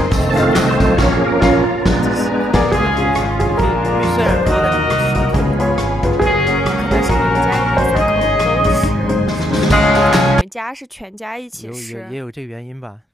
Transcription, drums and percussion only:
0.11 kick, closed hi-hat, tambourine
0.37 closed hi-hat, tambourine
0.55 snare, clap, closed hi-hat, tambourine
0.80 kick, closed hi-hat, tambourine
0.98 kick, snare, crash
1.42 kick, snare
1.85 kick, snare
2.53 kick, snare, crash
2.72 kick, closed hi-hat
2.96 closed hi-hat
3.15 cross-stick, closed hi-hat
3.40 kick, closed hi-hat
3.59 kick, closed hi-hat
3.84 closed hi-hat
4.03 cross-stick, closed hi-hat
4.29 kick, closed hi-hat
4.46 kick, closed hi-hat
4.71 closed hi-hat
4.90 cross-stick, closed hi-hat
5.15 kick, closed hi-hat
5.34 kick, closed hi-hat
5.60 closed hi-hat
5.78 cross-stick, closed hi-hat
6.03 kick, closed hi-hat
6.12 cross-stick
6.22 kick, closed hi-hat
6.46 closed hi-hat
6.66 cross-stick, closed hi-hat
6.91 kick, closed hi-hat
7.09 kick, closed hi-hat
7.35 closed hi-hat
7.52 cross-stick, closed hi-hat
7.78 kick, closed hi-hat
7.87 cross-stick
7.96 kick, closed hi-hat
8.21 closed hi-hat
8.39 cross-stick, closed hi-hat
8.64 kick, closed hi-hat
8.83 kick, closed hi-hat
9.09 closed hi-hat
9.27 snare
9.40 snare
9.53 snare
9.62 snare
9.70 kick, crash, tambourine
9.95 ride, tambourine
10.13 snare, clap, ride, tambourine
10.38 ride

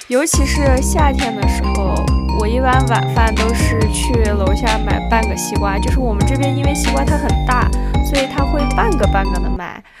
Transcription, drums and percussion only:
0.01 closed hi-hat
0.12 open hi-hat
0.34 kick, closed hi-hat, crash
0.56 closed hi-hat
0.66 kick
0.77 closed hi-hat
0.99 kick
1.21 clap, closed hi-hat
1.42 kick, cross-stick
1.75 cross-stick, closed hi-hat
1.97 closed hi-hat
2.08 kick, closed hi-hat
2.40 closed hi-hat
2.73 kick, closed hi-hat
2.80 closed hi-hat
2.87 closed hi-hat
2.95 closed hi-hat
3.16 kick
3.27 closed hi-hat
3.38 clap
3.49 closed hi-hat
3.59 kick, closed hi-hat
3.82 kick, closed hi-hat
4.03 closed hi-hat
4.14 kick
4.25 closed hi-hat
4.47 kick
4.68 clap, closed hi-hat
4.90 kick, cross-stick
5.23 cross-stick, closed hi-hat
5.44 closed hi-hat
5.55 kick, closed hi-hat
5.88 kick, closed hi-hat
6.21 kick, closed hi-hat
6.28 closed hi-hat
6.35 closed hi-hat
6.43 closed hi-hat
6.64 kick
6.75 closed hi-hat
6.86 clap
6.97 closed hi-hat
7.07 kick, open hi-hat
7.29 kick, closed hi-hat
7.51 closed hi-hat
7.62 kick
7.73 closed hi-hat
7.94 kick
8.16 clap, closed hi-hat
8.38 kick, cross-stick
8.71 cross-stick, closed hi-hat
8.92 closed hi-hat
9.03 kick, closed hi-hat
9.35 closed hi-hat

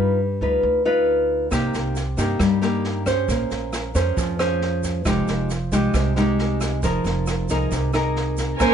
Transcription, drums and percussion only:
1.51 kick, cross-stick, snare, shaker
1.74 snare, shaker
1.96 snare, shaker
2.18 kick, snare, shaker
2.40 kick, cross-stick, snare, shaker
2.62 snare, shaker
2.84 snare
3.06 kick, cross-stick, snare, shaker
3.29 kick, snare, shaker
3.51 snare, shaker
3.73 cross-stick, snare, shaker
3.95 kick, snare, shaker
4.17 kick, snare, shaker
4.39 cross-stick, snare, shaker
4.62 snare
4.84 kick, snare, shaker
5.05 kick, cross-stick, snare, shaker
5.28 snare, shaker
5.50 snare, shaker
5.72 kick, snare, shaker
5.94 kick, cross-stick, snare, shaker
6.16 snare, shaker
6.39 snare
6.61 kick, cross-stick, snare, shaker
6.83 kick, snare, shaker
7.05 snare, shaker
7.27 cross-stick, snare, shaker
7.49 kick, snare, shaker
7.72 kick, snare, shaker
7.93 cross-stick, snare, shaker
8.16 snare
8.38 kick, snare, shaker
8.60 kick, cross-stick, snare, shaker

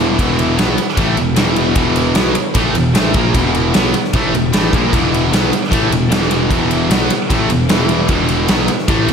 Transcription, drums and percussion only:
0.19 kick, ride
0.39 ride
0.59 snare, ride
0.78 ride
0.89 snare
0.97 kick, ride
1.17 ride
1.36 snare, ride
1.56 ride
1.76 kick, ride
1.96 ride
2.15 snare, ride
2.35 ride
2.55 kick, ride
2.75 ride
2.95 snare, ride
3.14 kick, ride
3.34 kick, ride
3.55 ride
3.74 snare, ride
3.94 ride
4.04 snare
4.13 kick, ride
4.35 ride
4.53 snare, ride
4.73 kick, ride
4.93 kick, ride
5.14 ride
5.33 snare, ride
5.53 ride
5.64 snare
5.72 kick, ride
5.92 ride
6.12 snare, ride
6.31 ride
6.51 kick, ride
6.71 ride
6.91 snare, ride
7.10 ride
7.30 kick, ride
7.50 ride
7.69 snare, ride
7.89 ride
8.09 kick, ride
8.29 ride
8.48 snare, ride
8.68 ride
8.79 snare
8.88 kick, ride
9.08 ride

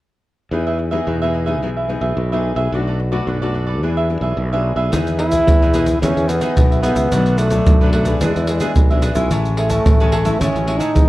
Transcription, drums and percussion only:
4.93 pandeiro, shaker, surdo
5.07 pandeiro, shaker
5.19 pandeiro
5.32 pandeiro, shaker, surdo
5.48 pandeiro, shaker, surdo
5.62 pandeiro, shaker
5.74 pandeiro, shaker
5.86 pandeiro, shaker, surdo
6.03 pandeiro, shaker, surdo
6.17 pandeiro, shaker
6.29 pandeiro, shaker
6.41 pandeiro, shaker
6.57 pandeiro, shaker, surdo
6.72 pandeiro, shaker, surdo
6.83 pandeiro, shaker
6.96 pandeiro, shaker, surdo
7.12 pandeiro, shaker, surdo
7.26 pandeiro, shaker
7.38 pandeiro, shaker
7.50 pandeiro, shaker, surdo
7.66 pandeiro, shaker, surdo
7.81 pandeiro, shaker
7.93 pandeiro
8.05 pandeiro, shaker, surdo
8.21 pandeiro, shaker, surdo
8.36 pandeiro, shaker
8.47 pandeiro, shaker
8.60 pandeiro, shaker
8.76 pandeiro, shaker, surdo
8.91 pandeiro, shaker, surdo
9.02 pandeiro, shaker, surdo
9.15 pandeiro, shaker, surdo
9.31 pandeiro, shaker, surdo
9.45 pandeiro, shaker
9.57 pandeiro
9.70 pandeiro, shaker, surdo
9.86 pandeiro, shaker, surdo
10.00 pandeiro, shaker
10.12 pandeiro
10.25 pandeiro, shaker, surdo
10.41 pandeiro, shaker, surdo
10.56 pandeiro, shaker
10.68 pandeiro
10.80 pandeiro, shaker
10.96 pandeiro, shaker, surdo

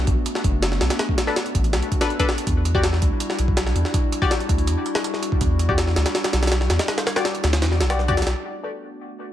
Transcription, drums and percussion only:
0.07 kick, closed hi-hat
0.26 closed hi-hat
0.35 snare
0.44 kick, closed hi-hat
0.62 snare, closed hi-hat
0.72 snare
0.81 snare, closed hi-hat
0.90 snare, closed hi-hat
0.99 snare, closed hi-hat
1.09 kick
1.18 snare, closed hi-hat
1.27 snare
1.36 snare, closed hi-hat
1.46 closed hi-hat
1.55 kick, closed hi-hat
1.64 closed hi-hat
1.73 snare, closed hi-hat
1.82 closed hi-hat
1.92 kick, closed hi-hat
2.01 snare, closed hi-hat
2.10 closed hi-hat
2.19 kick, closed hi-hat
2.29 snare
2.38 closed hi-hat
2.47 kick, closed hi-hat
2.65 closed hi-hat
2.75 kick
2.83 snare, closed hi-hat
2.93 snare
3.02 kick, closed hi-hat
3.20 closed hi-hat
3.30 snare
3.39 closed hi-hat
3.48 kick
3.57 snare, closed hi-hat
3.67 snare
3.76 closed hi-hat
3.85 snare
3.94 kick, closed hi-hat
4.12 closed hi-hat
4.22 kick
4.31 snare, closed hi-hat
4.40 closed hi-hat
4.49 kick, closed hi-hat
4.58 closed hi-hat
4.67 closed hi-hat
4.86 closed hi-hat
4.95 snare
5.04 closed hi-hat
5.14 snare
5.23 closed hi-hat
5.32 kick
5.41 kick, closed hi-hat
5.59 closed hi-hat
5.69 kick
5.78 snare, closed hi-hat
5.87 snare
5.96 snare, closed hi-hat
6.06 snare, closed hi-hat
6.15 snare, closed hi-hat
6.24 snare, closed hi-hat
6.33 snare, closed hi-hat
6.43 snare, closed hi-hat
6.47 snare, closed hi-hat
6.52 snare, closed hi-hat
6.61 snare
6.70 snare, closed hi-hat
6.79 snare, closed hi-hat
6.88 snare, closed hi-hat
6.98 snare, closed hi-hat
7.07 snare, closed hi-hat
7.16 snare, closed hi-hat
7.25 snare, closed hi-hat
7.35 closed hi-hat
7.44 snare, closed hi-hat
7.53 snare, closed hi-hat
7.62 snare, closed hi-hat
7.72 snare
7.80 snare, closed hi-hat
7.90 snare, closed hi-hat
7.99 snare
8.08 kick, closed hi-hat
8.17 snare, closed hi-hat
8.22 snare, closed hi-hat
8.27 snare, closed hi-hat

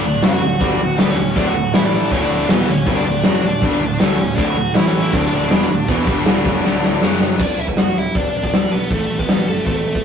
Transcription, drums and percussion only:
0.23 snare, crash
0.61 kick, crash
0.99 snare, crash
1.36 kick, crash
1.74 snare, crash
2.11 kick, crash
2.49 snare, crash
2.87 kick, crash
3.24 snare, crash
3.61 kick, crash
4.00 snare, crash
4.38 kick, crash
4.75 snare, crash
5.13 kick, crash
5.51 snare, crash
5.88 kick, crash
6.07 kick
6.26 snare, crash
6.45 kick
6.65 snare
6.83 snare
7.02 snare
7.21 snare
7.39 kick, crash
7.68 kick
7.77 snare, open hi-hat
8.15 kick, open hi-hat
8.44 kick
8.54 snare, open hi-hat
8.90 kick, open hi-hat
9.19 kick
9.29 snare, open hi-hat
9.67 kick, open hi-hat
9.95 kick

